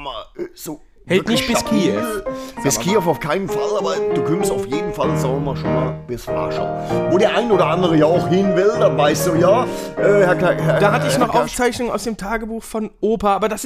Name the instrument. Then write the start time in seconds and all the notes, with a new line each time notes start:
upright piano
1.34 C4 C5 C6
1.49 A#3 A#4 A#5
1.65 D4 D5 D6
1.96 D#4 D#5 D#6
2.26 C4 C5 C6
2.57 A#3 A#4 A#5
2.87 A#3 A#4 A#5
3.48 G#3 G#4 G#5
3.79 G3 G4 G5
3.95 G#3 G#4 G#5
4.10 F3 F4 F5
4.40 G3 G4 G5
4.72 G#3 G#4 G#5
5.02 D#2 G3 D#4 A#4
5.64 D#2 G3 D#4 A#4
6.27 D#1 D#2 G4 A#4 D#5
6.57 G3 D#4 G4 F5
6.90 A#1 A#2 A#4 D#5 G5
7.05 D#5
7.21 G3 D#4 G4 G5
7.37 G#5
7.52 D#1 D#2 A#4 D#5 G5
7.68 F5
7.83 G3 D#4 G4 G5
8.14 A#1 A#2 F5
8.43 G3 D#4 G4 D#5
8.74 D#1 D#2 G4 A#4 D#5
9.06 G3 C#4 D#4
9.19 C#5
9.35 A#1 A#2
9.50 A#4
9.66 G3 C#4 D#4
9.97 G#1 G#2 G#4 C5 D#5
10.29 G#3 C4 D#4
10.60 D#1 D#2
10.91 G#1 G#2
11.20 A1 A2 D#5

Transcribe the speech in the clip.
mal, äh, so. Hält nicht bis Kiew, Bis Kiew auf keinen Fall, aber du kommst auf jeden Fall, sagen wir mal, schon mal bis Warschau. Wo der ein oder andere ja auch hin will, das weißt du ja. Äh, Herr, Herr, Da hatte ich noch Aufzeichnungen aus dem Tagebuch von Opa, aber das